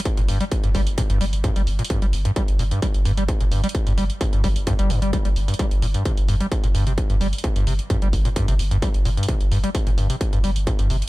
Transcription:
<<
  \new Staff \with { instrumentName = "Acid bass" } { \clef bass \time 4/4 \key g \minor \tempo 4 = 130 r16 bes,16 g,16 g16 r16 g,16 g16 r16 bes,16 g,16 g16 r16 g,16 g16 r16 bes,16 | g,16 g16 r16 g,16 g16 r16 bes,16 g,16 g16 r16 g,16 g16 r16 bes,16 g,16 g16 | r16 g,16 g16 r16 bes,16 g,16 g16 r16 g,16 g16 g,16 g16 g16 g16 r16 g,16 | g16 r16 bes,16 g,16 c16 r16 g,16 g16 r16 bes,16 g,16 c16 r16 g,16 g16 r16 |
bes,16 g,16 c16 r16 g,16 g16 r16 bes,16 g,16 c16 r16 g,16 g16 r16 bes,16 g,16 | c16 r16 g,16 g16 r16 bes,16 g,16 c16 r16 g,16 g16 r16 bes,16 g,16 c16 r16 | }
  \new Staff \with { instrumentName = "Sub bass" } { \clef bass \time 4/4 \key g \minor r16 g,,16 g,,16 r8 g,,16 g,,16 r8 g,,16 g,,16 g,,16 r16 g,,16 g,,16 r16 | r16 g,,16 g,,16 r8 g,,16 g,,16 r8 g,,16 g,,16 g,,16 r16 g,,16 g,,16 r16 | r16 g,,16 g,,16 r8 g,,16 g,,16 r8 g,,16 g,,16 g,,16 r16 g,,16 g,,16 r16 | r16 g,,16 g,,16 r8 g,,16 g,,16 r8 g,,16 g,,16 g,,16 r16 g,,16 g,,16 r16 |
r16 g,,16 g,,16 r8 g,,16 g,,16 r8 g,,16 g,,16 g,,16 r16 g,,16 g,,16 r16 | r16 g,,16 g,,16 r8 g,,16 g,,16 r8 g,,16 g,,16 g,,16 r16 g,,16 g,,16 r16 | }
  \new DrumStaff \with { instrumentName = "Drums" } \drummode { \time 4/4 <hh bd>16 hh16 hho16 hh16 <hh bd>16 hh16 <hho bd>16 hh16 <hh bd>16 hh16 hho16 hh16 <hh bd>16 hh16 hho16 hh32 hh32 | <hh bd>16 hh16 hho16 hh16 <hh bd>16 hh16 hho16 hh16 <hh bd>16 hh16 hho16 hh16 <hh bd>16 hh16 hho16 hh32 hh32 | <hh bd>16 hh16 hho16 hh16 <hh bd>16 hh16 <hho bd>16 hh16 <hh bd>16 hh16 hho16 hh16 <hh bd>16 hh16 hho16 hh32 hh32 | <hh bd>16 hh16 hho16 hh16 <hh bd>16 hh16 hho16 hh16 <hh bd>16 hh16 hho16 hh16 <hh bd>16 hh16 hho16 hh32 hh32 |
<hh bd>16 hh16 hho16 hh16 <hh bd>16 hh16 <hho bd>16 hh16 <hh bd>16 hh16 hho16 hh16 <hh bd>16 hh16 hho16 hh32 hh32 | <hh bd>16 hh16 hho16 hh16 <hh bd>16 hh16 hho16 hh16 <hh bd>16 hh16 hho16 hh16 <hh bd>16 hh16 hho16 hh16 | }
>>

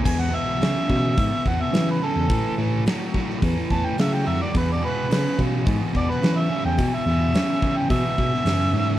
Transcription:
<<
  \new Staff \with { instrumentName = "Harmonica" } { \time 4/4 \key a \major \tempo 4 = 107 gis''16 fis''16 e''2 fis''16 e''8 b'16 a'8~ | a'8 r2 a''16 g''16 e''16 g''16 e''16 d''16 | b'16 d''16 b'8 b'8 r4 d''16 b'8 e''8 g''16~ | g''16 e''4. g''16 e''2 | }
  \new Staff \with { instrumentName = "Overdriven electric guitar" } { \clef bass \time 4/4 \key a \major <e, b,>8 <e, b,>8 <e, cis>8 <e, cis>8 <e, b,>8 <e, b,>8 <e, cis>8 <e, cis>8 | <a, e>8 <a, e>8 <a, fis>8 <a, fis>8 <a, e>8 <a, e>8 <a, fis>8 <a, fis>8 | <e, b,>8 <e, b,>8 <e, cis>8 <e, cis>8 <e, b,>8 <e, b,>8 <e, cis>8 <e, cis>8 | <e, b,>8 <e, b,>8 <e, cis>8 <e, cis>8 <e, b,>8 <e, b,>8 <e, cis>8 <e, cis>8 | }
  \new Staff \with { instrumentName = "Tine electric piano" } { \clef bass \time 4/4 \key a \major e,8 r8 cis16 r16 b,8 gis,16 r16 e,16 r16 e8 r16 e,16 | a,16 r16 a,8 r4 e,16 r16 e,16 r16 cis8 f,16 r16 | e,8 r8 cis16 r16 b,8 gis,16 r16 e,16 r16 e8 r16 e,16 | b,16 r16 e,8 r4 b,16 r16 b,16 r16 fis,8 gis,8 | }
  \new DrumStaff \with { instrumentName = "Drums" } \drummode { \time 4/4 <cymc bd>4 <hho sn>8 bd8 <hho bd>8 bd8 <hho sn>4 | <hho bd>4 <hho sn>8 bd16 sn16 <hho bd>8 bd8 <hho sn>4 | <hho bd>4 <hho sn>8 bd8 <hho bd>8 bd16 sn16 <hho sn>4 | <hho bd>4 <hho sn>8 bd8 <hho bd>8 bd16 sn16 <hho sn>4 | }
>>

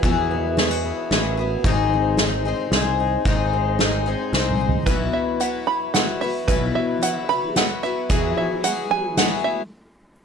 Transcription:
<<
  \new Staff \with { instrumentName = "Five-string banjo" } { \time 3/4 \key b \mixolydian \tempo 4 = 112 r2. | r2. | r2. | b'8 e''8 fis''8 b''8 fis''8 e''8 |
b'8 e''8 fis''8 b''8 fis''8 e''8 | gis'8 e''8 fis''8 gis''8 fis''8 e''8 | }
  \new Staff \with { instrumentName = "Steel-string acoustic guitar" } { \time 3/4 \key b \mixolydian << { b8 b8 dis'16 fis'16 b8 b'8 fis'8 | r8 bis8 dis'8 bis8 bis'8 dis'8~ | dis'8 bis8 dis'8 bis8 bis'8 dis'8 | r2. |
r2. | r2. | } \\ { e2. | gis,2. | gis,2. | r2. |
r2. | r2. | } >> }
  \new Staff \with { instrumentName = "Twelve-string acoustic guitar" } { \time 3/4 \key b \mixolydian <e fis b e' gis'>4 <fis b e' gis'>4 <fis b e' gis'>8 <b e' gis'>8 | <gis, dis gis bis dis' gis'>4 <gis bis dis' gis'>8 <gis bis dis' gis'>8 <gis bis dis' gis'>4 | <gis, dis gis bis dis' gis'>4 <gis bis dis' gis'>8 <gis bis dis' gis'>8 <gis bis dis' gis'>4 | <b, e fis b e' b'>4 <fis b e' b'>4 <fis b e' b'>8 <fis b e' b'>8 |
<b, e fis b e' b'>4 <fis b e' b'>8 <fis b e' b'>8 <fis b e' b'>8 <fis b e' b'>8 | <e fis b e' gis'>4 <fis b e' gis'>4 <fis b e' gis'>4 | }
  \new Staff \with { instrumentName = "Picked electric bass" } { \clef bass \time 3/4 \key b \mixolydian e,2 a,,4 | gis,,2 bis,,4 | gis,,2 bis,,4 | b,,8 r2 r8 |
b,,8 r2 r8 | e,8 r2 r8 | }
  \new DrumStaff \with { instrumentName = "Drums" } \drummode { \time 3/4 bd8 cymr8 <cymr sn>4 <cymr sn>4 | bd4 <cymr sn>4 <cymr sn>4 | <bd cymr>8 cymr8 <cymr sn>4 \tuplet 3/2 { sn8 toml8 tomfh8 } | <hh bd>4 hh4 <hh sn>4 |
<hh bd>4 hh4 <hh sn>4 | <hh bd>4 hh4 <hh sn>4 | }
>>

